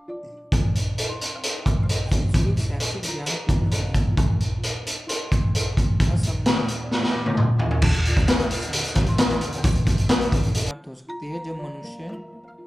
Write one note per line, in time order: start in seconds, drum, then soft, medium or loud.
0.52 kick medium
0.52 closed hi-hat medium
0.75 closed hi-hat medium
0.98 closed hi-hat medium
1.21 closed hi-hat medium
1.43 closed hi-hat medium
1.66 kick medium
1.66 closed hi-hat medium
1.89 closed hi-hat medium
2.11 kick medium
2.11 closed hi-hat medium
2.34 kick medium
2.34 closed hi-hat medium
2.57 closed hi-hat soft
2.80 closed hi-hat medium
3.03 closed hi-hat medium
3.26 closed hi-hat medium
3.49 kick medium
3.49 closed hi-hat medium
3.71 closed hi-hat medium
3.94 kick medium
3.94 closed hi-hat soft
4.17 kick medium
4.17 closed hi-hat medium
4.40 closed hi-hat soft
4.63 closed hi-hat medium
4.86 closed hi-hat medium
5.09 closed hi-hat medium
5.32 kick medium
5.32 closed hi-hat medium
5.55 closed hi-hat medium
5.77 kick medium
5.77 closed hi-hat medium
6.00 kick medium
6.00 closed hi-hat medium
6.23 closed hi-hat medium
6.46 snare medium
6.46 closed hi-hat medium
6.68 closed hi-hat medium
6.91 snare soft
7.04 snare soft
7.26 high tom soft
7.37 mid tom medium
7.59 floor tom medium
7.71 floor tom medium
7.82 kick loud
7.82 crash loud
7.94 closed hi-hat medium
8.05 closed hi-hat medium
8.16 kick medium
8.16 closed hi-hat soft
8.28 snare loud
8.28 closed hi-hat loud
8.39 closed hi-hat medium
8.51 closed hi-hat medium
8.62 closed hi-hat medium
8.73 closed hi-hat loud
8.84 closed hi-hat medium
8.95 kick loud
8.95 snare soft
8.95 closed hi-hat medium
9.06 closed hi-hat medium
9.18 snare loud
9.18 closed hi-hat loud
9.30 closed hi-hat medium
9.41 closed hi-hat medium
9.52 closed hi-hat soft
9.64 kick loud
9.64 closed hi-hat loud
9.75 closed hi-hat soft
9.86 kick medium
9.86 closed hi-hat medium
9.98 closed hi-hat medium
10.09 snare loud
10.09 closed hi-hat loud
10.21 closed hi-hat medium
10.32 kick medium
10.32 closed hi-hat medium
10.43 closed hi-hat soft
10.54 closed hi-hat loud
10.66 closed hi-hat soft